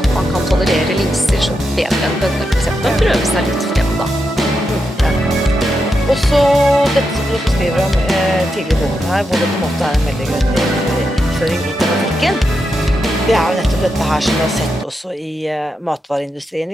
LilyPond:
<<
  \new Staff \with { instrumentName = "Tonewheel organ" } { \time 4/4 \key e \mixolydian \tempo 4 = 97 <d b>2 r4 b'16 g'16 d''16 g'16 | <ais' b'>16 g'16 d''16 g'16 e'2 r4 | <c'' cis''>16 e''16 cis''16 e''16 cis''16 e''16 cis''16 e''16 cis''16 e''16 cis''16 e''16 e''4~ | e''2 r2 |
r4 <d' ais' b'>8 <d' b'>8 <d' b'>8 <a' d''>8 <a' d''>8 <a' d''>8 | <gis' e''>2 r2 | }
  \new Staff \with { instrumentName = "Tonewheel organ" } { \clef bass \time 4/4 \key e \mixolydian r8 <fis gis d'>8 r4 <fis gis d'>8 r4. | r8 <fis gis d'>4. r4 <fis gis d'>8 r8 | <fis gis d'>4. r2 r8 | <g b cis'>8 r4. <g b cis'>8 r4. |
r8 <g b c'>4. r4 <g b c'>8 r8 | r8 <fis gis d'>2.~ <fis gis d'>8 | }
  \new Staff \with { instrumentName = "Picked electric bass" } { \clef bass \time 4/4 \key e \mixolydian e,,4 e,,8 gis,,8 b,,8 cis,8 d,8 cis,8 | e,,8 gis,,8 b,,4 a,,8 cis,8 d,8 b,,8 | e,,4 e,,8 gis,,8 b,,8 cis,8 d,8 cis,8 | a,,8 cis,8 e,4 d,8 fis,8 g,8 e,8 |
a,,4 a,,8 c,8 e,8 fis,8 g,8 dis,8 | e,,8 gis,,8 b,,4 a,,8 cis,8 d,8 b,,8 | }
  \new DrumStaff \with { instrumentName = "Drums" } \drummode { \time 4/4 <hho bd>8 hho16 bd16 <hho sn>8 hho8 <hho bd>8 hho8 <hho sn>8 hho8 | <hho bd>8 hho16 bd16 <hho sn>8 hho8 <hho bd>8 hho8 <hho sn>8 hho8 | <hho bd>8 hho16 bd16 <hho sn>8 <hho bd>8 <hho bd>8 hho8 <hho sn>8 hho16 sn16 | <hho bd>8 hho16 bd16 <hho sn>8 hho8 <hho bd>8 hho8 <hho sn>8 hho16 sn16 |
<hho bd>8 hho16 bd16 <hho sn>8 hho8 <hho bd>8 hho8 <hho sn>8 hho16 sn16 | <hho bd>8 hho16 bd16 <hho sn>8 hho8 <hho bd>8 hho8 <hho sn>8 hho8 | }
>>